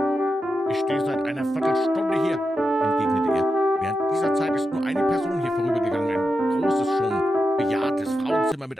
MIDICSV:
0, 0, Header, 1, 3, 480
1, 0, Start_track
1, 0, Tempo, 477327
1, 1623, Time_signature, 7, 3, 24, 8
1, 8566, End_track
2, 0, Start_track
2, 0, Title_t, "Flugelhorn"
2, 0, Program_c, 0, 56
2, 0, Note_on_c, 0, 67, 81
2, 176, Note_off_c, 0, 67, 0
2, 182, Note_on_c, 0, 67, 78
2, 405, Note_off_c, 0, 67, 0
2, 424, Note_on_c, 0, 67, 67
2, 1343, Note_off_c, 0, 67, 0
2, 1620, Note_on_c, 0, 67, 86
2, 1858, Note_on_c, 0, 64, 84
2, 1873, Note_off_c, 0, 67, 0
2, 2576, Note_off_c, 0, 64, 0
2, 2582, Note_on_c, 0, 69, 91
2, 3303, Note_on_c, 0, 67, 78
2, 3318, Note_off_c, 0, 69, 0
2, 3539, Note_off_c, 0, 67, 0
2, 3545, Note_on_c, 0, 67, 88
2, 3768, Note_off_c, 0, 67, 0
2, 3798, Note_on_c, 0, 67, 71
2, 4711, Note_off_c, 0, 67, 0
2, 4998, Note_on_c, 0, 67, 81
2, 5239, Note_on_c, 0, 65, 82
2, 5254, Note_off_c, 0, 67, 0
2, 5953, Note_on_c, 0, 70, 99
2, 5968, Note_off_c, 0, 65, 0
2, 6653, Note_off_c, 0, 70, 0
2, 6659, Note_on_c, 0, 67, 82
2, 6884, Note_off_c, 0, 67, 0
2, 6892, Note_on_c, 0, 67, 83
2, 7121, Note_off_c, 0, 67, 0
2, 7145, Note_on_c, 0, 67, 76
2, 8064, Note_off_c, 0, 67, 0
2, 8338, Note_on_c, 0, 69, 93
2, 8566, Note_off_c, 0, 69, 0
2, 8566, End_track
3, 0, Start_track
3, 0, Title_t, "Grand piano"
3, 0, Program_c, 1, 0
3, 0, Note_on_c, 1, 62, 75
3, 269, Note_off_c, 1, 62, 0
3, 425, Note_on_c, 1, 65, 66
3, 587, Note_off_c, 1, 65, 0
3, 664, Note_on_c, 1, 64, 62
3, 827, Note_off_c, 1, 64, 0
3, 904, Note_on_c, 1, 62, 68
3, 1067, Note_off_c, 1, 62, 0
3, 1142, Note_on_c, 1, 62, 66
3, 1305, Note_off_c, 1, 62, 0
3, 1391, Note_on_c, 1, 60, 60
3, 1551, Note_off_c, 1, 60, 0
3, 1625, Note_on_c, 1, 64, 75
3, 1950, Note_off_c, 1, 64, 0
3, 2102, Note_on_c, 1, 67, 78
3, 2265, Note_off_c, 1, 67, 0
3, 2344, Note_on_c, 1, 64, 68
3, 2506, Note_off_c, 1, 64, 0
3, 2584, Note_on_c, 1, 62, 73
3, 2747, Note_off_c, 1, 62, 0
3, 2824, Note_on_c, 1, 62, 69
3, 2987, Note_off_c, 1, 62, 0
3, 3062, Note_on_c, 1, 60, 64
3, 3225, Note_off_c, 1, 60, 0
3, 3297, Note_on_c, 1, 64, 71
3, 3625, Note_off_c, 1, 64, 0
3, 3779, Note_on_c, 1, 67, 72
3, 3944, Note_off_c, 1, 67, 0
3, 4021, Note_on_c, 1, 64, 59
3, 4185, Note_off_c, 1, 64, 0
3, 4264, Note_on_c, 1, 62, 73
3, 4427, Note_off_c, 1, 62, 0
3, 4505, Note_on_c, 1, 62, 70
3, 4668, Note_off_c, 1, 62, 0
3, 4742, Note_on_c, 1, 60, 60
3, 4906, Note_off_c, 1, 60, 0
3, 4983, Note_on_c, 1, 62, 73
3, 5309, Note_off_c, 1, 62, 0
3, 5465, Note_on_c, 1, 65, 74
3, 5627, Note_off_c, 1, 65, 0
3, 5713, Note_on_c, 1, 64, 67
3, 5873, Note_off_c, 1, 64, 0
3, 5947, Note_on_c, 1, 62, 65
3, 6109, Note_off_c, 1, 62, 0
3, 6186, Note_on_c, 1, 62, 65
3, 6349, Note_off_c, 1, 62, 0
3, 6425, Note_on_c, 1, 60, 63
3, 6588, Note_off_c, 1, 60, 0
3, 6665, Note_on_c, 1, 62, 73
3, 6990, Note_off_c, 1, 62, 0
3, 7145, Note_on_c, 1, 65, 81
3, 7307, Note_off_c, 1, 65, 0
3, 7385, Note_on_c, 1, 64, 68
3, 7548, Note_off_c, 1, 64, 0
3, 7626, Note_on_c, 1, 62, 69
3, 7788, Note_off_c, 1, 62, 0
3, 7867, Note_on_c, 1, 62, 71
3, 8029, Note_off_c, 1, 62, 0
3, 8104, Note_on_c, 1, 60, 64
3, 8267, Note_off_c, 1, 60, 0
3, 8345, Note_on_c, 1, 64, 78
3, 8566, Note_off_c, 1, 64, 0
3, 8566, End_track
0, 0, End_of_file